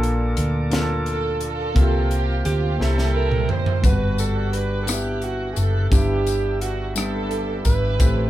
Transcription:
Already playing: fingered electric bass A#1, grand piano A#2 A#3 D4 F4 A4, tonewheel organ F3 A#3 D4 A4
0.03 closed hi-hat
0.37 fingered electric bass D2, closed hi-hat
0.70 grand piano A#3 D4 F4 A4, snare, closed hi-hat
0.80 grand piano A4
1.06 string section A4, closed hi-hat
1.41 string section F4, closed hi-hat
1.45 string section A4
1.74 fingered electric bass C2, grand piano C3 A#3 C4 E4 G4, tonewheel organ F3 A#3 C4 F4, kick, closed hi-hat
1.82 grand piano F4, tonewheel organ G4
2.11 string section G4, closed hi-hat
2.45 fingered electric bass D2, alto saxophone G4, string section G4, closed hi-hat
2.50 string section F4
2.77 fingered electric bass C2, grand piano C3 A#3 C4 E4 G4, tonewheel organ E3 A#3 C4 G4, alto saxophone A4, snare
2.82 string section G3 A#3 E4 A4
2.98 snare
3.15 alto saxophone A#4
3.32 mid tom
3.49 string section C5, alto saxophone C5, floor tom
3.66 floor tom
3.82 fingered electric bass G1, grand piano G2 G3 A#3 D4 F#4, tonewheel organ D3 G3 B3 F#5, alto saxophone B4, string section B4, kick, closed hi-hat, tambourine
3.86 grand piano B3, string section D4 F#4
4.18 alto saxophone A4, string section A4, closed hi-hat, tambourine
4.53 alto saxophone B4, string section B4, closed hi-hat
4.82 alto saxophone A4
4.86 grand piano G3 B3 D4 E4, alto saxophone G4, string section G4, cross-stick, closed hi-hat, tambourine
5.22 alto saxophone F#4, string section F#4, closed hi-hat
5.52 alto saxophone G#4
5.56 fingered electric bass F#1, alto saxophone A4, string section A4, closed hi-hat, tambourine
5.90 fingered electric bass G1, grand piano G2 G3 B3 D4 E4, tonewheel organ D3 F#3 B3 E4, string section B3 D4 G4, alto saxophone G4, kick, closed hi-hat, tambourine
5.98 tonewheel organ G3
6.27 closed hi-hat, tambourine
6.61 alto saxophone F#4, string section F#4, closed hi-hat
6.95 grand piano G3 B3 D4 G4, string section D4 E4 A4, alto saxophone A4, cross-stick, closed hi-hat, tambourine
7.31 closed hi-hat
7.65 fingered electric bass G#1, string section E4 G4 B4, alto saxophone B4, kick, closed hi-hat, tambourine
7.99 fingered electric bass A1, grand piano A2 A3 C4 E4 G4, tonewheel organ E3 A3 C4 G4, kick, closed hi-hat, tambourine

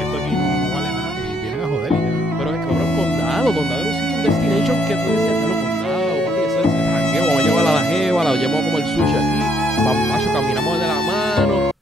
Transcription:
Already playing: felt piano D2 A2, cello F#4, violin D5
0.30 felt piano F#3, cello D4, violin F#5
0.72 cello E4
1.12 cello F#4
1.52 cello G#4
1.90 felt piano A1, cello F#4
2.32 cello E4
2.68 felt piano E2, cello C#4, violin E5
3.10 cello D4
3.46 cello C#4, violin F#5
4.26 felt piano A1, violin E5
5.07 felt piano A3, cello E4
5.85 cello F#4, violin C#5
6.27 cello E4
6.63 felt piano A1, cello C#4, violin E5
7.44 felt piano A2
8.22 cello C#4, violin F#5
8.99 felt piano D2, cello D4, violin G#5
9.40 cello E4
9.77 felt piano A2, cello F#4
10.17 cello G#4
10.57 cello F#4, violin A5
11.36 felt piano C#2, cello F4, violin C#5

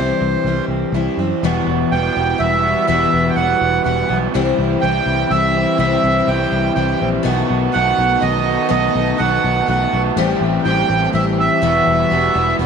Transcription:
Already playing: fingered electric bass C2, clean electric guitar C3 E3 G3 E4, twelve-string acoustic guitar E3 G3 C4 E4, accordion C5
0.21 fingered electric bass C2, clean electric guitar E3
0.44 fingered electric bass C2, twelve-string acoustic guitar E3 C4, clean electric guitar G3
0.49 twelve-string acoustic guitar E4
0.68 fingered electric bass C2, clean electric guitar C4
0.92 fingered electric bass C2, twelve-string acoustic guitar E3 G3 C4, clean electric guitar E4
1.17 fingered electric bass F#2, clean electric guitar C4, twelve-string acoustic guitar E4
1.22 twelve-string acoustic guitar G3
1.42 fingered electric bass E1, clean electric guitar E2 B2 E3 G3 B3 F#4, string section G3 E4
1.66 fingered electric bass E1, clean electric guitar E3 G3 B3 F#4
1.91 fingered electric bass E1, clean electric guitar E2 B2 E3 G3 B3 F#4, accordion G5
2.16 fingered electric bass E1, twelve-string acoustic guitar E3 G3 B3 F#4
2.38 fingered electric bass E1, twelve-string acoustic guitar E3 G3 B3 F#4, accordion E5
2.63 clean electric guitar E3 G3 B3 F#4
2.88 fingered electric bass E1, clean electric guitar E2 B2 E3 G3 B3, accordion E5
2.92 clean electric guitar F#4
3.12 fingered electric bass E1, clean electric guitar E3 G3 B3 F#4
3.29 accordion G5
3.36 fingered electric bass E1, clean electric guitar E2 B2 E3 G3 B3, accordion F#5
3.40 clean electric guitar F#4
3.61 fingered electric bass E1
3.84 fingered electric bass E1, twelve-string acoustic guitar E3 G3 B3 F#4, accordion F#5
4.08 fingered electric bass B1, clean electric guitar E3 G3 B3 F#4
4.32 fingered electric bass C2, clean electric guitar C3 E3 G3 C4 E4, string section C4 E4 G4
4.57 fingered electric bass C2, clean electric guitar G3 C4 E4
4.81 fingered electric bass C2, clean electric guitar C3 E3 G3 C4, accordion G5
4.85 clean electric guitar E4
5.06 fingered electric bass C2
5.30 fingered electric bass C2, twelve-string acoustic guitar E3 G3 C4 E4, accordion E5
5.54 clean electric guitar G3 C4 E4
5.78 fingered electric bass C2, clean electric guitar C3 E3 G3 C4 E4, accordion E5
6.02 fingered electric bass C2, clean electric guitar G3 C4 E4
6.26 fingered electric bass C2, clean electric guitar C3 E3 G3 C4 E4, accordion G5
6.52 fingered electric bass C2
6.75 fingered electric bass C2, twelve-string acoustic guitar E3 G3 C4 E4, accordion G5
6.99 fingered electric bass A#1, clean electric guitar G3 C4 E4
7.23 fingered electric bass B1, clean electric guitar B2 D#3 A3 B3 F#4, string section B3 D#4 A4
7.48 fingered electric bass B1, clean electric guitar A3 B3 F#4
7.72 fingered electric bass B1, clean electric guitar B2 D#3 A3 B3 F#4, accordion F#5
7.97 fingered electric bass B1, twelve-string acoustic guitar A3 B3 F#4
8.20 fingered electric bass B1, twelve-string acoustic guitar D#3 A3 B3 F#4, accordion D#5
8.46 clean electric guitar A3 B3 F#4
8.70 fingered electric bass B1, clean electric guitar B2 D#3 A3 B3 F#4, accordion D#5
8.95 fingered electric bass B1, clean electric guitar A3 B3 F#4
9.18 fingered electric bass B1, clean electric guitar B2 D#3 A3 B3, accordion F#5
9.22 clean electric guitar F#4
9.44 fingered electric bass B1
9.66 fingered electric bass B1, twelve-string acoustic guitar D#3 A3 B3 F#4, accordion F#5
9.93 fingered electric bass B1, clean electric guitar A3 B3 F#4
10.16 fingered electric bass A1, clean electric guitar A2 E3 G3 C4 G4, string section A3 C4 G4
10.40 fingered electric bass A1, clean electric guitar G3 C4 G4
10.64 fingered electric bass A1, clean electric guitar A2 E3 G3 C4 G4, accordion G5
10.89 fingered electric bass A1, twelve-string acoustic guitar G3 C4 G4
11.13 fingered electric bass A1, twelve-string acoustic guitar E3 G3 C4 G4, accordion E5
11.38 clean electric guitar G3 C4 G4, accordion E5
11.61 fingered electric bass E1, clean electric guitar E2 B2 E3, string section G3 E4 F#4
11.65 clean electric guitar G3 B3 F#4
11.87 fingered electric bass E1, clean electric guitar E3 G3 B3 F#4
12.11 fingered electric bass E1, clean electric guitar E2 B2 E3 G3 B3 F#4
12.35 fingered electric bass E1, twelve-string acoustic guitar E3 G3 B3 F#4
12.59 fingered electric bass E1, twelve-string acoustic guitar E3 G3 B3 F#4

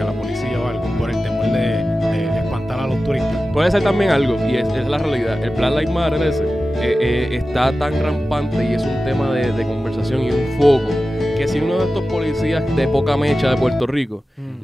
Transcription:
Already playing: fingered electric bass G#1, steel-string acoustic guitar G#4
0.08 nylon-string guitar A3 C#4 E4
0.23 steel-string acoustic guitar F#4
0.38 nylon-string guitar A3 C#4 E4
0.53 fingered electric bass A1, nylon-string guitar E3 A3 C#4 E4
0.82 fingered electric bass B1, nylon-string guitar A2 E3 A3 C#4 E4
0.97 nylon-string guitar A3 C#4 E4
1.12 fingered electric bass G#1, steel-string acoustic guitar E4
1.26 nylon-string guitar A3 C#4 E4
1.41 fingered electric bass A1, nylon-string guitar A2 E3 A3 C#4 E4
1.70 nylon-string guitar E3 A3 C#4 E4
1.87 fingered electric bass A1
2.00 nylon-string guitar A2 E3 A3 C#4 E4
2.29 fingered electric bass G#1, nylon-string guitar E3 A3 C#4 E4
2.44 nylon-string guitar A3 C#4 E4
2.74 nylon-string guitar A3 C#4 E4
2.88 fingered electric bass A1, nylon-string guitar E3 A3 C#4 E4
3.18 fingered electric bass B1, nylon-string guitar A2 E3 A3 C#4 E4
3.33 nylon-string guitar A3 C#4 E4
3.49 fingered electric bass G#1
3.62 nylon-string guitar A3 C#4 E4
3.77 fingered electric bass A1, nylon-string guitar A2 E3 A3 C#4 E4, steel-string acoustic guitar F#4
4.07 nylon-string guitar E3 A3 C#4 E4, steel-string acoustic guitar E4
4.23 fingered electric bass A1
4.37 nylon-string guitar A2 E3 A3 C#4 E4
4.66 fingered electric bass G#1, nylon-string guitar E3 A3 C#4 E4, steel-string acoustic guitar G#4
4.81 nylon-string guitar A3 C#4 E4
4.98 steel-string acoustic guitar F#4
5.10 nylon-string guitar A3 C#4 E4
5.25 fingered electric bass A1, nylon-string guitar E3 A3 C#4 E4
5.55 fingered electric bass B1, nylon-string guitar A2 E3 A3 C#4 E4
5.63 steel-string acoustic guitar E4
5.69 nylon-string guitar A3 C#4 E4
5.86 fingered electric bass C#2, steel-string acoustic guitar E4
5.99 nylon-string guitar A3 C#4 E4
6.14 fingered electric bass D2, nylon-string guitar D3 A3 D4 F#4
6.44 nylon-string guitar D3 A3 D4 F#4
6.60 fingered electric bass D2
6.74 nylon-string guitar D3 A3 D4 F#4
7.03 fingered electric bass C#2, nylon-string guitar D3 A3 D4 F#4
7.18 nylon-string guitar A3 D4 F#4
7.47 nylon-string guitar A3 D4 F#4
7.62 fingered electric bass D2, nylon-string guitar D3 A3 D4 F#4
7.91 fingered electric bass E2, nylon-string guitar D3 A3 D4 F#4
8.06 nylon-string guitar A3 D4 F#4
8.22 fingered electric bass G#1
8.36 nylon-string guitar A3 D4 F#4
8.51 fingered electric bass A1, nylon-string guitar A2 E3 A3 C#4 E4
8.80 nylon-string guitar E3 A3 C#4 E4, steel-string acoustic guitar F#4
8.96 fingered electric bass A1
9.10 nylon-string guitar A2 E3 A3 C#4 E4
9.40 fingered electric bass G#1, nylon-string guitar E3 A3 C#4 E4, steel-string acoustic guitar G#4
9.55 nylon-string guitar A3 C#4 E4
9.84 nylon-string guitar A3 C#4 E4
9.99 fingered electric bass A1, nylon-string guitar E3 A3 C#4 E4
10.29 fingered electric bass B1, nylon-string guitar A2 E3 A3 C#4 E4, steel-string acoustic guitar A4
10.44 nylon-string guitar A3 C#4 E4
10.60 fingered electric bass G#1, steel-string acoustic guitar B4
10.73 nylon-string guitar A3 C#4 E4
10.88 fingered electric bass A1, nylon-string guitar A2 E3 A3 C#4 E4, steel-string acoustic guitar A4
11.17 nylon-string guitar E3 A3 C#4 E4, steel-string acoustic guitar A4
11.34 fingered electric bass A1
11.48 nylon-string guitar A2 E3 A3 C#4 E4
11.77 fingered electric bass G#1, nylon-string guitar E3 A3 C#4 E4, steel-string acoustic guitar B4
11.92 nylon-string guitar A3 C#4 E4
12.10 steel-string acoustic guitar A4
12.21 nylon-string guitar A3 C#4 E4
12.37 fingered electric bass A1, nylon-string guitar E3 A3 C#4 E4
12.66 fingered electric bass B1, nylon-string guitar A2 E3 A3 C#4 E4
12.81 nylon-string guitar A3 C#4 E4
12.97 fingered electric bass G#1
13.11 nylon-string guitar A3 C#4 E4
13.26 fingered electric bass A1, nylon-string guitar A2 E3 A3 C#4 E4, steel-string acoustic guitar F#4
13.56 nylon-string guitar E3 A3 C#4 E4, steel-string acoustic guitar E4
13.71 fingered electric bass A1

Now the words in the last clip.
a la policía o algo? Por el temor de, de espantar a los turistas. Puede ser también algo, y es, es la realidad. El Black Lives Matter ese eh, eh, está tan rampante y es un tema de, de conversación y un foco que si uno de estos policías de poca mecha de Puerto Rico Mm.